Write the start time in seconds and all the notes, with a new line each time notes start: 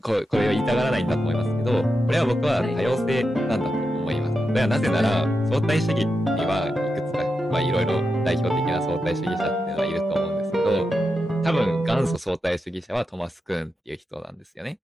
0.33 D3 A3 C4 F4 C5
0.59 A4
0.70 A3 C4
1.08 A2 F4
1.34 D5
1.46 A3
1.72 C4
1.84 A#2
2.09 C5
2.21 A#3 C4
2.59 F3 G#4
2.85 C5
2.98 A#3
3.23 C4
3.35 D3 A3 C4 F4 C5
3.61 A4
3.73 A3 C4
4.11 A2 F4
4.36 D5
4.48 A3
4.73 C4
4.86 A2 A3 C#4 G4 C#5
5.12 C#5
5.25 A3 C#4
5.63 E3 G4
5.89 C#5
6.01 A3
6.26 C#4 F5
6.39 D3 D4 F4 A4 E5
6.64 F4
6.75 D3 C5
7.14 D3 C5
7.39 F4
7.50 C3 A4
7.75 A#2
7.88 A2 A3 C4 G4
8.14 C4
8.27 A#2
8.50 C3 A4
8.65 D3 D4 F#4
9.02 D#3
9.26 F#3 F#5
9.39 G3 G4 A#4 F5
9.78 G3 D5
10.15 G3 D5
10.53 G3 A#4
10.78 F3
10.92 E3 G#3 G#4 C#5
11.16 G#4
11.29 E3 G#4
11.54 B4
11.67 E3
11.93 G#4
12.06 E3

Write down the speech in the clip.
ここれを言いたがらないんだと思いますけど、これは僕ははい多様性なんだと思います。それはなぜなら、相対主義にはいくつか、まあいろいろ代表的な相対主義者っていうのはいると思うんですけど、多分元祖相対主義者はトマス・クーンっていう人なんですよね。